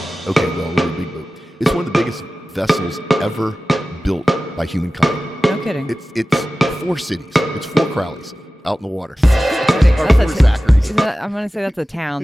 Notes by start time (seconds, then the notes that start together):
0.36 cross-stick
0.78 cross-stick
1.66 cross-stick
1.95 cross-stick
2.69 cross-stick
3.11 cross-stick
3.70 cross-stick
4.28 cross-stick
5.03 cross-stick
5.44 cross-stick
6.32 cross-stick
6.61 cross-stick
7.36 cross-stick
7.77 cross-stick
9.23 kick, crash
9.40 shaker
9.53 shaker
9.68 cross-stick, shaker
9.81 kick, shaker
9.97 shaker
10.10 kick, cross-stick, shaker
10.28 shaker
10.40 kick, shaker
10.55 shaker
10.69 kick, shaker
10.85 shaker
10.98 cross-stick, shaker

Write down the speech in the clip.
Okay, well, really big boat. It's one of the biggest vessels ever built by humankind. No kidding. It's it's four cities. It's four Crowleys out in the water. That ain't- or that's a four t- Zacharys. That- I'm going to say that's a town.